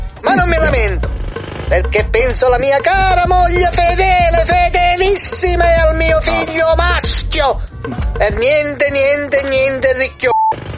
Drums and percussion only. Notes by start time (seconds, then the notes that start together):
0.09 shaker
0.27 cross-stick
0.41 shaker
0.58 cross-stick, shaker
0.72 kick, shaker
1.03 kick, cross-stick, shaker
1.21 shaker
1.35 cross-stick, shaker
1.67 shaker
1.85 cross-stick, shaker
1.98 kick, cross-stick, shaker
2.30 open hi-hat, shaker
2.47 shaker
2.62 shaker
2.80 cross-stick
2.93 shaker
3.11 cross-stick, shaker
3.25 kick, shaker
3.56 kick, cross-stick, shaker
3.74 shaker
3.88 cross-stick, shaker
4.20 kick, shaker
4.37 cross-stick, shaker
4.51 kick, cross-stick, shaker
4.83 open hi-hat, shaker
5.00 shaker
5.15 shaker
5.32 cross-stick
5.46 shaker
5.63 cross-stick, shaker
5.77 kick, shaker
6.09 kick, cross-stick, shaker
6.27 shaker
6.41 cross-stick, shaker
6.72 shaker
6.90 cross-stick, shaker
7.04 kick, cross-stick, shaker
7.35 open hi-hat, shaker
7.52 shaker
7.67 shaker
7.85 cross-stick
7.98 kick, shaker
8.16 cross-stick, shaker
8.30 kick, shaker